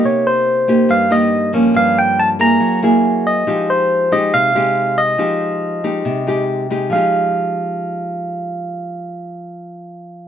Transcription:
<<
  \new Staff \with { instrumentName = "Tine electric piano" } { \time 4/4 \key f \minor \tempo 4 = 140 des''8 c''4. f''8 ees''4 r8 | f''8 g''8 a''8 bes''4 r4 ees''8~ | ees''8 c''4 ees''8 f''4. ees''8~ | ees''2. r4 |
f''1~ | f''1 | }
  \new Staff \with { instrumentName = "Nylon-string guitar" } { \time 4/4 \key f \minor << { <bes ees' g'>4. <bes ees' g'>4 <bes ees' g'>4 <f bes des'>8~ | <f bes des'>4. <bes e' aes'>4 <bes fes' aes'>4. | <aes ees' g'>4. <aes ees' g'>4 <aes ees' g'>4. | <aes ees' g'>4. <aes ees' g'>4 <aes ees' g'>4 <aes ees' g'>8~ |
<aes ees' g'>4 r2. | r1 | } \\ { c2 g,2 | g,2 ges2 | f2 c2 | f2 c2 |
<f aes ees' g'>1~ | <f aes ees' g'>1 | } >> }
>>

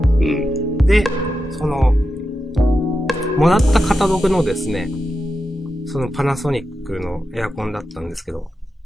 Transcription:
<<
  \new Staff \with { instrumentName = "FM electric piano" } { \time 4/4 \key cis \minor \tempo 4 = 59 <e b cis' dis' gis'>4 r4. <e b cis' dis' fis'>4 <e b cis' dis' gis'>8~ | <e b cis' dis' gis'>1 | }
  \new DrumStaff \with { instrumentName = "Drums" } \drummode { \time 4/4 bd8. bd16 ss8. bd16 r8 bd8 ss8 <cymc bd>8 | r4 r4 r4 r4 | }
>>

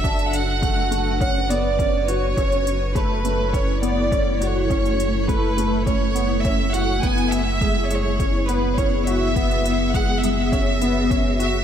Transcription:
<<
  \new Staff \with { instrumentName = "Violin section" } { \time 4/4 \key a \major \tempo 4 = 103 e''8 fis''4. fis''8 d''4 cis''8~ | cis''4 b'4 cis''8 d''4 cis''8~ | cis''4 b'4 cis''4 e''8 fis''8 | gis''8 e''4 cis''4 b'8 cis''8 e''8~ |
e''4 fis''8 e''2 e''8 | }
  \new Staff \with { instrumentName = "Ambient pad" } { \time 4/4 \key a \major << { <d' b'>1 | <a a'>1~ | <a a'>1 | <b gis'>1~ |
<b gis'>1 | } \\ { fis'1 | e'1~ | e'1 | e'1 |
fis'1 | } >> }
  \new Staff \with { instrumentName = "Felt piano" } { \time 4/4 \key a \major d'4 a8 a8 cis'8 b8 cis'8 fis'8 | cis'4 a8 a8 cis'8 b8 cis'8 fis'8 | cis'4 a8 a8 cis'8 b8 cis'8 fis'8 | b4 gis8 gis8 cis'8 b8 cis'8 fis'8 |
b4 gis8 gis8 cis'8 b8 cis'8 fis'8 | }
  \new Staff \with { instrumentName = "Analog synth bass" } { \clef bass \time 4/4 \key a \major fis,,1 | fis,,1~ | fis,,1 | fis,,1~ |
fis,,1 | }
  \new DrumStaff \with { instrumentName = "Drums" } \drummode { \time 4/4 <hh bd>16 hh16 hh8 <hh bd>8 hh8 <hh bd>8 hh8 <hh bd>8 hh8 | <hh bd>16 hh16 hh8 <hh bd>8 hh8 <hh bd>8 hh8 <hh bd>8 hh8 | <hh bd>16 hh16 hh8 <hh bd>8 hh8 <hh bd>8 hh8 <hh bd>8 hh8 | <hh bd>16 hh16 hh8 <hh bd>8 hh8 <hh bd>8 hh8 <hh bd>8 hh8 |
<hh bd>16 hh16 hh8 <hh bd>8 hh8 <hh bd>8 hh8 <hh bd>8 hh8 | }
>>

